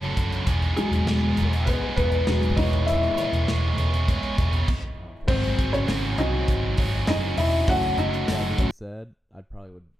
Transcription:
Already playing: F#1 F#3 A3 C#4 F#4 A4 C#5
0.03 closed hi-hat
0.17 F#1, kick, closed hi-hat
0.32 closed hi-hat
0.47 E1 E3 G#3 B3 D#4 G#4, kick, closed hi-hat
0.62 closed hi-hat
0.76 F#3 G#3 B3 D#4 G#4, closed hi-hat
0.91 E1, closed hi-hat
1.06 E1 E3 G#3 B3 D#4 G#4, snare
1.36 E1 B3 D#4 G#4, closed hi-hat
1.53 closed hi-hat
1.66 G#3 B3 D#4 G#4 B4, kick, closed hi-hat
1.96 E1 B3 D#4 G#4 B4, kick, closed hi-hat
2.12 closed hi-hat
2.27 E1 E3 F#3 G#3 B3 D#4 G#4, snare
2.43 closed hi-hat
2.57 E1 E3 G#3 B3 D#4 G#4 C#5 D#5, kick, open hi-hat
2.73 closed hi-hat
2.86 E4 E5, closed hi-hat
3.03 closed hi-hat
3.17 B3 G#4 C#5, closed hi-hat
3.33 E1, closed hi-hat
3.47 E1 E3 G#3 B3 G#4 C#5, snare
3.77 E1 B3 G#4 C#5, closed hi-hat
3.94 closed hi-hat
4.07 G#3 B3 G#4 C#5, kick, closed hi-hat
4.23 closed hi-hat
4.37 E1 B3 G#4 C#5, kick, closed hi-hat
4.53 closed hi-hat
4.68 kick, crash
5.28 G#1 G#2 D#3 F#3 C4 F#4 G#4 C5, kick, crash
5.44 open hi-hat
5.57 G#1 F#3 C4 F#4 G#4, kick, hi-hat pedal, open hi-hat
5.73 C#3 C#5, hi-hat pedal
5.87 G#1 F#3 C4 F#4 G#4, snare, hi-hat pedal, open hi-hat
6.18 C2 F#3 C4 D#4 D#5, hi-hat pedal, open hi-hat
6.48 G#1, kick, hi-hat pedal, open hi-hat
6.77 G#1 F#3 C4 F#4 G#4, kick, hi-hat pedal, open hi-hat
7.07 F#1 F#3 C4 D#4 F#4 G#4 D#5, snare, hi-hat pedal, open hi-hat
7.37 E1 F#3 C4 E4 F#4 G#4 E5, snare, hi-hat pedal, open hi-hat
7.68 F#1 F#3 A3 C#4 F#4 A4 F#5, kick, hi-hat pedal, open hi-hat
7.83 open hi-hat
7.98 F#1 C#4 D#4 F#4 A4 D#5, hi-hat pedal, open hi-hat
8.13 hi-hat pedal
8.28 F#1 F#3 C#4 F#4 A4, snare, hi-hat pedal, open hi-hat
8.44 open hi-hat
8.58 A1 F#3 A3 C#4, kick, hi-hat pedal, open hi-hat

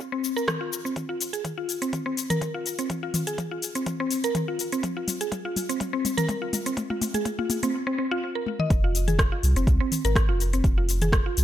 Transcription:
0.00 shaker
0.12 C4
0.24 shaker
0.36 A#4, shaker
0.48 kick, cross-stick, mid tom, shaker
0.61 F4
0.73 shaker
0.85 C4, shaker
0.96 kick, closed hi-hat, mid tom, shaker
1.09 F4
1.21 open hi-hat, shaker
1.33 G#4, closed hi-hat, shaker
1.45 kick, closed hi-hat, mid tom, shaker
1.58 F4
1.69 open hi-hat, shaker
1.82 C4, closed hi-hat, shaker
1.93 kick, closed hi-hat, mid tom, shaker
2.06 C4
2.17 open hi-hat, shaker
2.30 A#4, closed hi-hat, mid tom, shaker
2.41 kick, closed hi-hat, mid tom, shaker
2.54 F4
2.66 open hi-hat, shaker
2.79 C4, closed hi-hat, shaker
2.90 kick, closed hi-hat, mid tom, shaker
3.03 F4
3.14 open hi-hat, mid tom, shaker
3.27 G#4, closed hi-hat, shaker
3.38 kick, closed hi-hat, mid tom, shaker
3.51 F4
3.62 open hi-hat, shaker
3.75 C4, closed hi-hat, shaker
3.86 kick, closed hi-hat, mid tom, shaker
4.00 C4
4.11 open hi-hat, shaker
4.24 A#4, closed hi-hat, shaker
4.35 kick, closed hi-hat, mid tom, shaker
4.48 F4
4.59 open hi-hat, shaker
4.72 C4, closed hi-hat, shaker
4.83 kick, closed hi-hat, mid tom, shaker
4.97 F4
5.08 open hi-hat, mid tom, shaker
5.21 G#4, closed hi-hat, shaker
5.32 kick, closed hi-hat, mid tom, shaker
5.45 F4
5.56 open hi-hat, mid tom, shaker
5.69 C4, closed hi-hat, shaker
5.80 kick, closed hi-hat, mid tom, shaker
5.93 C4
6.05 open hi-hat, mid tom, shaker
6.17 A#4, closed hi-hat, mid tom, shaker
6.29 kick, closed hi-hat, mid tom, shaker
6.42 F4
6.53 open hi-hat, mid tom, shaker
6.66 C4, closed hi-hat, shaker
6.77 kick, closed hi-hat, mid tom, shaker
6.90 F4, mid tom
7.02 open hi-hat, mid tom, shaker
7.14 G#4, closed hi-hat, mid tom, shaker
7.25 kick, closed hi-hat, mid tom, shaker
7.39 F4, mid tom
7.50 open hi-hat, mid tom, shaker
7.63 C4, closed hi-hat, mid tom, shaker
7.87 C4
7.98 C4
8.11 F4
8.35 A#4
8.46 high tom
8.59 D#5, mid tom
8.70 F1, kick, closed hi-hat, shaker
8.84 F4
8.95 open hi-hat, shaker
9.08 G#4, closed hi-hat, mid tom, shaker
9.19 kick, cross-stick, closed hi-hat, shaker
9.32 F4
9.43 C2, open hi-hat, shaker
9.56 F1 C4, closed hi-hat, shaker
9.67 C2, kick, closed hi-hat, shaker
9.80 C4
9.92 open hi-hat, mid tom, shaker
10.05 G#1 A#4, closed hi-hat, shaker
10.16 kick, cross-stick, closed hi-hat, shaker
10.29 F1 F4
10.40 open hi-hat, shaker
10.53 C4, closed hi-hat, shaker
10.64 F1, kick, closed hi-hat, shaker
10.78 F4
10.89 open hi-hat, shaker
11.02 G#4, closed hi-hat, mid tom, shaker
11.12 kick, cross-stick, closed hi-hat, shaker
11.26 F4
11.37 C2, open hi-hat, shaker

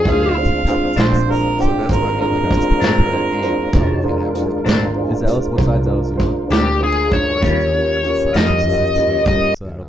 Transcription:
Already playing: G#4
0.05 D2 A3 C#4 D4 D#4 F4 F#4 G#4 C5 F5, kick, closed hi-hat
0.34 G#3 C4 D4 F4 G#4
0.38 C5
0.67 D4 F4 G#4 C5, closed hi-hat
0.96 A#1 A#2 G#3 C4 D4 F4 G#4 C5, snare, closed hi-hat
1.28 D4 F4 G#4 A#4 C5
1.57 D4 F4 G4 G#4 C5, closed hi-hat
1.89 G#1 D4 F4 G#4 A#4 C5, kick, closed hi-hat
2.19 D4 F4 G#4 A#4 C5
2.50 D4 F4 G#4 C5, kick, closed hi-hat
2.80 G1 A#2 G#3 C4 D4 F4 G#4 C5, snare, closed hi-hat
3.12 D4 F4 G#4 C5
3.41 D4 F4 G#4 C5, closed hi-hat
3.73 F1 D4 D#4 F4 F#4 G#4 C5 C#5 A5, kick, closed hi-hat
4.03 G#3 D4 F4 G#4 A#4 C5
4.33 D4 F4 G#4 C5, closed hi-hat
4.63 G#1 A#2 G#3 C4 D4 F4 G#4 C5, closed hi-hat
4.69 snare
4.94 D4 F4 G#4 C5
5.25 D4 F4 G#4 C5, closed hi-hat
5.55 C2 D4 F4 G#4 C5, kick, closed hi-hat
5.84 D4 F4 G#4 C5
6.16 D4 F4 G#4 C5, closed hi-hat
6.20 kick
6.46 D4 F4 G#4 C5, closed hi-hat
6.50 D2 A#2 G#3 C4 D4 G4, snare
6.78 D4 F4 G#4 C5
6.84 G#4
7.09 D4 F4 G#4 C5 C#5, kick, closed hi-hat
7.39 D#2 D#3 G3 A#3 C#4 F4 G4 A#4, kick, closed hi-hat
7.72 C#4 F4 G4 A#4
8.03 C#4 F4 G4 A#4, closed hi-hat
8.33 F2 D#3 G3 C#4 F4 A#4 D#5, snare, closed hi-hat
8.64 C#4 F4 G4 A#4
8.95 C#4 F4 G4 A#4, closed hi-hat
9.25 G2 C#4 F4 G4 A#4 D#5, kick, closed hi-hat

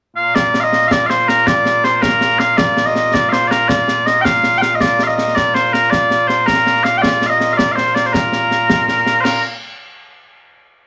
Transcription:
0.16 A#2 A#3 F4 F5
0.35 D5, concert bass drum, snare
0.54 snare
0.60 D#5 F5, snare
0.73 D#5, snare
0.82 snare
0.88 D5 F5, concert bass drum, snare
1.06 C5 F5, snare
1.19 snare
1.28 A#4, snare
1.38 snare
1.47 D5, concert bass drum, snare
1.65 snare
1.84 C5, snare
1.95 C5
2.02 A#4, concert bass drum, snare
2.12 snare
2.21 snare
2.30 snare
2.39 F5, snare
2.57 D5, concert bass drum, snare
2.77 snare
2.86 D#5, snare
2.96 D#5, snare
3.05 snare
3.13 D5, concert bass drum, snare
3.29 C5 F5, snare
3.42 snare
3.48 A#4 D5, snare
3.60 snare
3.68 D5, concert bass drum, snare
3.88 snare
4.06 D#5, snare
4.21 F5 G5, concert bass drum, snare
4.34 snare
4.44 snare
4.53 snare
4.58 F5 G5
4.62 snare
4.75 D#5
4.80 D5, concert bass drum, snare
4.99 snare
5.03 D#5 F5
5.09 snare
5.16 D#5, snare
5.28 snare
5.35 D5, concert bass drum, snare
5.54 C5, snare
5.65 snare
5.73 A#4, snare
5.83 snare
5.90 D5, concert bass drum, snare
6.11 snare
6.28 C5, snare
6.46 A#4, concert bass drum, snare
6.66 snare
6.76 snare
6.84 F5, snare
6.98 G5
7.02 D5, concert bass drum, snare
7.22 snare
7.26 D#5 F5
7.31 snare
7.38 D#5, snare
7.50 F5, snare
7.57 D5, concert bass drum, snare
7.72 C5 F5
7.78 snare
7.87 snare
7.95 D5, snare
8.05 C5, snare
8.13 A#4, concert bass drum, snare
8.33 snare
8.51 snare
8.70 concert bass drum, snare
8.79 snare
8.88 snare
8.98 snare
9.06 snare
9.21 A#4 C5
9.25 snare, crash

